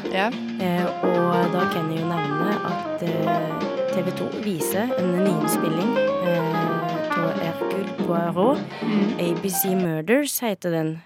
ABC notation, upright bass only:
X:1
M:4/4
L:1/8
Q:"Swing" 1/4=219
K:Bbdor
V:1 name="Upright bass" clef=bass
F,,2 B,,2 (3A,, F,, D,, F,,2 | D,,2 E,,2 D,,2 A,,,2 | B,,,2 C,, z G,,,2 A,,,2 | B,,,2 C,,2 D,,2 E,, z |
F,,2 A,, z B,, z C,2 | B,,2 A,,2 F,,2 C,,2 | D,, z B,,,2 C,,2 A,,, z | B,,,2 C,,2 A,,,2 D,, z |
(3B,, A,, F,, G,,2 F,,2 E,,2 |]